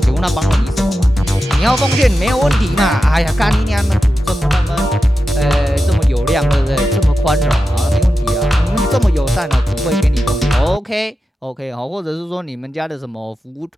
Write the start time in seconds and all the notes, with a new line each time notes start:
Already playing: G3 F4 G4 A#4 G5
0.02 G1 G2, kick, closed hi-hat, maracas
0.17 G2, closed hi-hat
0.27 G2, open hi-hat, maracas
0.41 G1 G2, closed hi-hat, maracas
0.52 A#3, kick, clap, closed hi-hat, maracas
0.67 F2, closed hi-hat
0.77 F1 G3, open hi-hat, maracas
0.92 F3, closed hi-hat, maracas
1.02 F2, kick, closed hi-hat, high tom, reverse cymbal, maracas
1.16 G1 G2, closed hi-hat, high tom
1.27 G1 G2, open hi-hat, maracas
1.41 closed hi-hat, mid tom, maracas
1.52 kick, clap, closed hi-hat, mid tom, maracas
1.66 G3, closed hi-hat, mid tom
1.77 G2, mid tom, open hi-hat, maracas
1.91 D3, closed hi-hat, mid tom, maracas
2.02 G1 G2 F4, kick, closed hi-hat, crash, downlifter
2.17 closed hi-hat
2.27 G2 D5, open hi-hat, high woodblock
2.42 G1 D3, closed hi-hat
2.52 G2, kick, clap, closed hi-hat
2.66 D3, closed hi-hat
2.77 F1 G3 D4 F4 A#4, open hi-hat, high woodblock
2.87 A#4
2.92 G#2, closed hi-hat
3.02 G2, kick, closed hi-hat
3.17 G1, closed hi-hat
3.27 G2, open hi-hat
3.42 D3, closed hi-hat
3.52 G2, kick, clap, closed hi-hat
3.67 D2, closed hi-hat
3.77 F2, open hi-hat
3.92 G#2, closed hi-hat
4.02 G1 G2, kick, closed hi-hat
4.17 closed hi-hat
4.27 G2, open hi-hat, high woodblock
4.42 G1 D3, closed hi-hat
4.52 G2, kick, clap, closed hi-hat
4.67 D3, closed hi-hat
4.77 F1 G3 D4 F4 A#4, open hi-hat, high woodblock
4.92 G#2, closed hi-hat
5.02 G2, kick, closed hi-hat
5.17 G1, closed hi-hat
5.27 G2, open hi-hat
5.42 D3, closed hi-hat
5.52 G2, kick, clap, closed hi-hat
5.67 D2, closed hi-hat
5.77 F2, open hi-hat
5.92 G#2, closed hi-hat
6.02 G1 G2, kick, closed hi-hat
6.17 closed hi-hat
6.27 G2, open hi-hat, high woodblock
6.42 G1 D3, closed hi-hat
6.52 G2, kick, clap, closed hi-hat
6.66 D3, closed hi-hat
6.77 F1 G3 D4 F4 A#4, open hi-hat, high woodblock
6.91 G#2, closed hi-hat
7.02 G2, kick, closed hi-hat
7.17 G1, closed hi-hat
7.27 G2, open hi-hat
7.41 D3, closed hi-hat
7.52 G2, kick, clap, closed hi-hat
7.67 D2, closed hi-hat
7.77 F2, open hi-hat
7.92 G#2, closed hi-hat
8.02 G1 G2, kick, closed hi-hat
8.17 closed hi-hat
8.27 G2, open hi-hat, high woodblock
8.42 G1 D3, closed hi-hat
8.52 G2, kick, clap, closed hi-hat
8.67 D3, closed hi-hat
8.77 F1 G3 D4 F4 A#4, open hi-hat, high woodblock
8.92 G#2, closed hi-hat
9.02 G2, kick, closed hi-hat
9.17 G1, closed hi-hat
9.27 G1 A#2, open hi-hat
9.42 closed hi-hat
9.52 kick, clap, closed hi-hat
9.67 G2, closed hi-hat
9.77 G1, open hi-hat
9.92 G3, closed hi-hat
10.02 G1 G2, kick, closed hi-hat
10.17 snare, closed hi-hat
10.27 G2 C5, open hi-hat, high woodblock
10.41 G1 D3, snare, closed hi-hat
10.52 G2, kick, clap, closed hi-hat
10.67 D3, closed hi-hat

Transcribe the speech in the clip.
请问他帮了你什么嘛？啊，你要奉献没有问题嘛？哎呀，干你娘们主这么那么，呃，这么有量，对不对？这么宽容啊，那没问题啊。哦，你们这么友善哦，主会给你东西，OK OK 好，或者是说你们家的什么佛